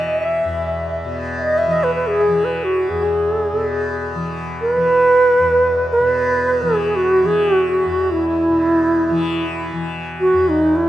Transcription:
Already playing: E2 B2 E3 D#5
0.09 D#5
0.21 E5
0.45 E2
1.04 B2
1.38 D#5 E5
1.55 D#5 E5
1.67 E3 E5
1.72 D#5
1.84 B4
1.95 B4
2.07 G#4
2.20 G#4
2.28 E3
2.45 B4
2.64 F#4
2.76 F#4
2.89 E2 G#4
3.01 G#4
3.31 A4
3.42 G#4
3.53 B2
4.15 E3
4.61 A#4
4.72 B4
4.76 E3
5.39 E2
5.92 B4
6.00 B2 B4
6.62 E3 G#4
6.75 G#4
6.96 F#4
7.08 F#4
7.23 E3 G#4
7.39 G#4
7.55 F#4
7.70 F#4
7.83 E2 F#4
8.12 E4
8.25 E4
8.49 B2
9.10 E3
9.72 E3
10.20 F#4
10.32 E2 F#4
10.49 D#4
10.59 D#4
10.76 E4

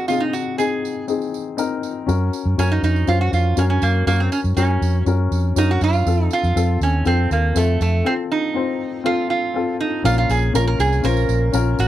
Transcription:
Already playing: C3 C4 D#4 G#4 A#4
0.08 C3 C4 D#4 F4 G#4, tambourine
0.20 D#4
0.33 F#4, tambourine
0.58 C4 D#4 G#4, tambourine
0.85 tambourine
1.08 C4 D#4 G#4, tambourine
1.22 tambourine
1.34 tambourine
1.57 C4 D#4 A#4, tambourine
1.83 tambourine
2.06 F#2 C#4 F#4 A#4, tambourine
2.33 tambourine
2.45 F#2
2.58 F#2 C#4 F#4 A#4, tambourine
2.72 D#4
2.83 F2 D#4, tambourine
2.96 tambourine
3.07 F#2 C#4 F4 F#4 C5, tambourine
3.21 F#4
3.32 F2 F4, tambourine
3.56 F#2 C#4 F#4 A#4, tambourine
3.70 C#4
3.82 F#2 A#3, tambourine
4.07 F#2 A#3 C#4 F#4 A#4, tambourine
4.20 C4
4.32 C#4, tambourine
4.44 F#2, tambourine
4.57 F#2 C#4 F#4 A#4, tambourine
4.81 F2, tambourine
5.06 F#2 C#4 F#4 A#4, tambourine
5.31 F2, tambourine
5.56 F#2 C#4 D#4 F#4 A#4, tambourine
5.71 F#4
5.81 F#2 F4, tambourine
5.93 tambourine
6.05 F2 C4 F4 A4, tambourine
6.31 F4, tambourine
6.43 F2, tambourine
6.55 F2 C4 F4 A4, tambourine
6.81 D#2 C#4, tambourine
7.05 F2 C4 F4 A4, tambourine
7.31 D#2 A#3, tambourine
7.54 F2 A3 C4 F4 A4, tambourine
7.81 F2 A3, tambourine
8.04 C4 F4 A4
8.32 D#4
8.54 C4 F4 C5
9.04 C4 F4 A4
9.30 F4
9.54 C4 F4 A4
9.81 D#4
10.04 A#1 A#2 C#4 F4 A#4, tambourine
10.18 F4
10.29 A#1 G#4, tambourine
10.53 A#1 C#4 F4 A#4, tambourine
10.67 A#4
10.79 C2 G#4, tambourine
10.92 tambourine
11.03 A#1 C#4 F4 A#4 C5, tambourine
11.17 tambourine
11.29 A#1, tambourine
11.52 A#1 C#4 F4 A#4, tambourine
11.79 A1 F#4, tambourine

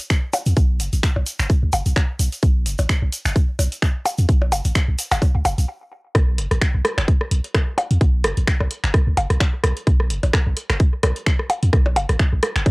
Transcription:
0.10 finger snap, kick, closed hi-hat, shaker
0.33 closed hi-hat, percussion blips, shaker
0.46 E2, closed hi-hat, shaker
0.57 B1, kick, closed hi-hat, shaker
0.80 F#1, closed hi-hat, shaker
0.93 A1, closed hi-hat, shaker
1.03 finger snap, kick, closed hi-hat, shaker
1.16 B1, percussion blips
1.26 closed hi-hat, shaker
1.39 F#1, finger snap, closed hi-hat, shaker
1.50 kick, closed hi-hat, shaker
1.63 C#2
1.72 F#1, closed hi-hat, percussion blips, shaker
1.86 B1, closed hi-hat, shaker
1.96 finger snap, kick, closed hi-hat, percussion blips, shaker
2.19 B1, closed hi-hat, shaker
2.32 closed hi-hat, shaker
2.42 B1, kick, closed hi-hat, shaker
2.66 F#1, closed hi-hat, shaker
2.78 A1, closed hi-hat, percussion blips, shaker
2.89 finger snap, kick, closed hi-hat, shaker
3.02 B1
3.12 closed hi-hat, shaker
3.25 F#1, finger snap, closed hi-hat, shaker
3.36 kick, closed hi-hat, shaker
3.59 B1, closed hi-hat, percussion blips, shaker
3.72 closed hi-hat, shaker
3.82 finger snap, kick, closed hi-hat, shaker
4.06 closed hi-hat, percussion blips, shaker
4.18 E2, closed hi-hat, shaker
4.29 B1, kick, closed hi-hat, shaker
4.42 percussion blips
4.52 F#1, closed hi-hat, percussion blips, shaker
4.65 A1, closed hi-hat, shaker
4.75 finger snap, kick, closed hi-hat, shaker
4.88 B1
4.99 closed hi-hat, shaker
5.11 F#1, finger snap, closed hi-hat, percussion blips, shaker
5.22 kick, closed hi-hat, percussion blips, shaker
5.35 C#2
5.45 F#1, closed hi-hat, percussion blips, shaker
5.58 B1, closed hi-hat, shaker
6.15 B1, kick, cross-stick, closed hi-hat, percussion blips
6.38 F#1, closed hi-hat
6.51 A1, cross-stick, closed hi-hat
6.61 finger snap, kick, closed hi-hat
6.74 B1
6.85 cross-stick, closed hi-hat
6.98 F#1, finger snap, closed hi-hat, percussion blips
7.08 kick, closed hi-hat
7.21 cross-stick
7.31 B1, closed hi-hat
7.44 closed hi-hat
7.54 finger snap, kick, cross-stick, closed hi-hat
7.78 closed hi-hat, percussion blips
7.91 E2, closed hi-hat
8.01 B1, kick, closed hi-hat
8.24 F#1, cross-stick, closed hi-hat
8.37 A1, closed hi-hat
8.47 finger snap, kick, closed hi-hat
8.60 B1, cross-stick, percussion blips
8.71 closed hi-hat
8.84 F#1, finger snap, closed hi-hat
8.94 kick, cross-stick, closed hi-hat
9.07 C#2
9.17 F#1, closed hi-hat, percussion blips
9.30 B1, cross-stick, closed hi-hat
9.40 finger snap, kick, closed hi-hat, percussion blips
9.64 B1, cross-stick, closed hi-hat
9.77 closed hi-hat
9.87 B1, kick, closed hi-hat
10.00 cross-stick
10.10 F#1, closed hi-hat
10.23 A1, closed hi-hat, percussion blips
10.33 finger snap, kick, cross-stick, closed hi-hat
10.47 B1
10.57 closed hi-hat
10.70 F#1, finger snap, cross-stick, closed hi-hat
10.80 kick, closed hi-hat
11.03 B1, cross-stick, closed hi-hat, percussion blips
11.16 closed hi-hat
11.26 finger snap, kick, closed hi-hat
11.39 cross-stick
11.50 closed hi-hat, percussion blips
11.63 E2, closed hi-hat
11.73 B1, kick, cross-stick, closed hi-hat
11.86 percussion blips
11.96 F#1, closed hi-hat, percussion blips
12.09 A1, cross-stick, closed hi-hat
12.19 finger snap, kick, closed hi-hat
12.33 B1
12.43 cross-stick, closed hi-hat
12.56 F#1, finger snap, closed hi-hat
12.66 kick, closed hi-hat, percussion blips

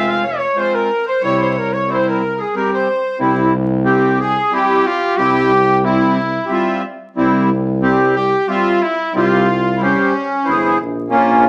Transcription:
Already playing: F1 G#3 C4 F4 E5
0.07 F5
0.11 F5
0.23 C#5
0.27 C#5 E5
0.37 C#5
0.55 G#3 C4 F4 C5
0.60 C5
0.73 A#4
1.06 C5
1.21 C2 C3 G3 E4 C#5
1.41 C5
1.50 C5
1.58 A#4
1.73 C#5
1.87 G3 C4 E4 C5
1.93 A#4 C5
1.98 C5
2.07 A#4
2.35 G#4 A#4
2.41 G#4
2.54 G3 C4 G4 A#4
2.73 C5
3.19 C2 G3 C4 E4
3.84 G3 C4 G4
4.19 G#4
4.51 G3 C4 E4 G4
4.87 F4
5.17 C2 G3 C4 E4 G4
5.84 G3 C4 E4
6.45 G4
6.49 G3 C4 F4 E5
7.16 C2 G3 C4 E4
7.81 G3 C4 G4
8.15 G4
8.48 G3 C4 F4 E5
8.81 E4
9.13 C2 G3 C4 F4 G4
9.76 G3 E4
9.81 C#4 G4 C5
10.44 G1 E3 E4 C5
10.49 G#4
10.81 A#1
11.10 A#3 C#4 F4
11.14 A#1

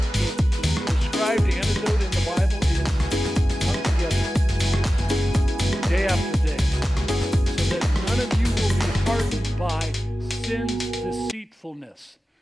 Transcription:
Already playing: G#3 B3 D#4 F#4 G#4 A#4 B4 A#5
0.02 closed hi-hat
0.14 G#1, open hi-hat, shaker
0.27 snare, closed hi-hat
0.38 kick, closed hi-hat, high conga, shaker
0.52 snare, closed hi-hat
0.63 D#2, open hi-hat, high bongo, low conga, shaker
0.77 cross-stick, closed hi-hat
0.88 kick, clap, closed hi-hat, shaker
1.01 closed hi-hat, high conga
1.13 G#3 B3 C#4 E4 F#4 G#4 B4, open hi-hat, shaker
1.26 closed hi-hat, shaker
1.37 F#1 B3 C#4 E4 G#4 G#5, kick, closed hi-hat, shaker
1.51 closed hi-hat
1.62 F#1, open hi-hat, high bongo, high conga, shaker
1.76 cross-stick, closed hi-hat
1.87 kick, snare, clap, closed hi-hat, shaker
2.01 closed hi-hat
2.12 F#1, open hi-hat, shaker
2.37 kick, closed hi-hat, high conga, shaker
2.50 closed hi-hat
2.62 C#2, kick, open hi-hat, shaker
2.75 snare, closed hi-hat
2.86 kick, snare, clap, closed hi-hat, shaker
2.99 cross-stick, snare, closed hi-hat, high bongo, high conga
3.11 F#1 B3 C#4 E4 G#4, open hi-hat, shaker
3.25 snare, low conga
3.36 F#1 B3 C#4 E4 G#4, kick, closed hi-hat, shaker
3.49 snare, closed hi-hat, low conga
3.61 F#1, open hi-hat, high bongo, high conga, shaker
3.74 cross-stick, closed hi-hat
3.86 kick, snare, clap, closed hi-hat, shaker
3.99 closed hi-hat
4.11 F#1, open hi-hat, shaker
4.24 snare
4.35 kick, closed hi-hat, high conga, shaker
4.49 F#1, snare, closed hi-hat
4.60 open hi-hat, high bongo, low conga, shaker
4.74 cross-stick, closed hi-hat
4.85 kick, snare, clap, closed hi-hat, shaker
4.98 F#1, snare, closed hi-hat, high conga
5.09 B3 C#4 E4 G#4, open hi-hat, shaker
5.34 F#1 B3 C#4 E4 G#4, kick, closed hi-hat, shaker
5.48 closed hi-hat
5.59 F#1, open hi-hat, high bongo, high conga, shaker
5.73 cross-stick, closed hi-hat
5.84 kick, snare, clap, closed hi-hat, shaker
5.97 closed hi-hat
6.09 F#1, open hi-hat, shaker
6.34 kick, closed hi-hat, high conga, shaker
6.47 snare, closed hi-hat
6.59 C#2, kick, open hi-hat, shaker
6.72 snare, closed hi-hat
6.83 kick, snare, clap, closed hi-hat, shaker
6.97 cross-stick, snare, closed hi-hat, high bongo, high conga
7.08 F#1 B3 C#4 E4 G#4, open hi-hat, shaker
7.21 snare, low conga
7.33 F#1 B3 C#4 E4 G#4, kick, closed hi-hat, shaker
7.46 snare, closed hi-hat, low conga
7.58 F#1, open hi-hat, high bongo, high conga, shaker
7.71 cross-stick, closed hi-hat
7.82 kick, snare, clap, closed hi-hat, shaker
7.96 cross-stick, closed hi-hat
8.07 F#1, snare, open hi-hat, shaker
8.20 snare, closed hi-hat
8.32 kick, clap, closed hi-hat, high conga, shaker
8.45 F#1, snare, closed hi-hat, shaker
8.57 snare, open hi-hat, high bongo, low conga
8.70 cross-stick, closed hi-hat, shaker
8.82 cross-stick, snare, clap, closed hi-hat, shaker
8.95 F#1, cross-stick, snare, closed hi-hat, high conga
9.06 B3 C#4 E4 G#4, cross-stick, snare, open hi-hat, shaker
9.19 cross-stick, snare, closed hi-hat, shaker
9.31 G#1 B3 D#4 F#4 A#4 G#5, closed hi-hat
9.45 closed hi-hat
9.69 closed hi-hat
9.81 closed hi-hat
9.94 closed hi-hat
10.31 closed hi-hat
10.44 closed hi-hat
10.69 closed hi-hat
10.80 closed hi-hat
10.93 closed hi-hat

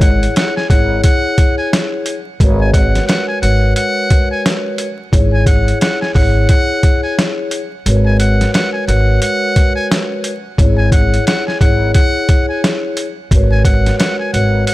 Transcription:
Already playing: G#1 E4 G#4 C#5
0.01 F#5, kick, closed hi-hat
0.23 closed hi-hat
0.36 F#5, snare, closed hi-hat
0.57 G#5, snare
0.69 G#1 E4 G#4 C#5 F#5, kick, closed hi-hat
1.04 F#5, kick, closed hi-hat
1.38 kick, closed hi-hat
1.58 G#5
1.73 snare, closed hi-hat
2.06 closed hi-hat
2.40 G#1 G#3 F#4 A#4 B4 C#5, kick, closed hi-hat
2.61 G#5
2.74 F#5, kick, closed hi-hat
2.95 snare, closed hi-hat
3.07 F#5, snare, closed hi-hat
3.28 G#5
3.42 G#1 G#3 F#4 A#4 B4 C#5 F#5, closed hi-hat
3.76 F#5, closed hi-hat
4.10 kick, closed hi-hat
4.31 G#5
4.46 snare, closed hi-hat
4.78 closed hi-hat
5.12 G#1 E4 G#4 C#5, kick, closed hi-hat
5.34 G#5
5.46 F#5, kick, closed hi-hat
5.68 closed hi-hat
5.81 F#5, snare, closed hi-hat
6.01 G#5, snare
6.15 G#1 E4 G#4 C#5 F#5, kick, open hi-hat
6.49 F#5, kick, closed hi-hat
6.83 kick, closed hi-hat
7.04 G#5
7.19 snare, closed hi-hat
7.51 closed hi-hat
7.86 G#1 G#3 F#4 A#4 B4 C#5, closed hi-hat
8.06 G#5
8.20 F#5, closed hi-hat
8.41 snare, closed hi-hat
8.54 F#5, snare, closed hi-hat
8.73 G#5
8.87 G#1 G#3 F#4 A#4 B4 C#5 F#5, closed hi-hat
9.22 F#5, closed hi-hat
9.56 kick, closed hi-hat
9.76 G#5
9.91 snare, closed hi-hat
10.24 closed hi-hat
10.58 G#1 E4 G#4 C#5, kick, closed hi-hat
10.78 G#5
10.92 F#5, kick, closed hi-hat
11.14 closed hi-hat
11.27 F#5, snare, closed hi-hat
11.47 G#5, snare
11.60 G#1 E4 G#4 C#5 F#5, kick, closed hi-hat
11.94 F#5, kick, closed hi-hat
12.29 kick, closed hi-hat
12.49 G#5
12.64 snare, closed hi-hat
12.97 closed hi-hat
13.31 G#1 G#3 F#4 A#4 B4 C#5, kick, closed hi-hat
13.52 G#5
13.65 F#5, kick, closed hi-hat
13.86 snare, closed hi-hat
13.99 F#5, snare, closed hi-hat
14.20 G#5
14.33 G#1 G#3 F#4 A#4 B4 C#5 F#5, closed hi-hat
14.67 F#5, closed hi-hat

